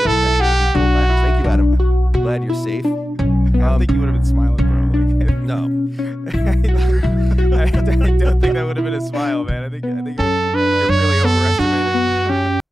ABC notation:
X:1
M:9/8
L:1/8
Q:3/8=57
K:Bm
V:1 name="Trumpet"
A G F2 z4 z | z8 z | z8 z | z2 A B c A F2 G |]
V:2 name="Synth arpeggio sound"
E f D E D F F E D | C B, C2 C D C2 C | E F E F E F F E D | z B, C D2 B, D B, C |]
V:3 name="Upright bass" clef=bass
B,,,2 B,,,2 B,,,2 B,,3 | B,,,2 B,,,2 B,,,2 B,,3 | B,,,2 B,,,2 B,,,2 B,,3 | B,,2 F,,2 F,,2 F,,3 |]